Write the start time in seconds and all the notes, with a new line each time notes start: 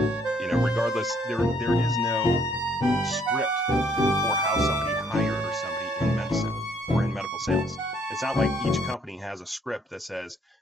Already playing: A1 C#5 A5
0.24 C5
0.51 A#1 F3 A#3 C4 F4 C6
1.10 A5
1.38 F1 F3 A#3 C4 F4 A#5
1.67 A#1 F3 A#3 C4 F4
2.24 F1 F3 A#3 C4 F4
2.53 F1 A#5
2.81 G1 B2 D3 G3 B3 G4 G5 B5
3.12 D5
3.26 F#5
3.40 D6
3.68 D2 B2 D3 G3 B3 G4 G5
3.97 G1 B2 D3 G3 B3 G4
4.43 E5
4.55 D2 B2 D3 G3 B3 G4
4.85 G1 D5
5.13 A1 E3 A3 C#4 E4 C#5 A5
6.00 E1 E3 A3 C#4 E4
6.30 A1 E3 A3 C#4 E4 C#6
6.89 E1 E3 A3 C#4 E4
7.20 C#6
7.47 F#1 C#3 E3 A3 C#4 F#4 A5 C#6
7.78 F#5
7.94 A5
8.35 C#2 C#3 E3 A3 C#4 F#4 G5
8.64 F#1 C#3 E3 A3 C#4 F#4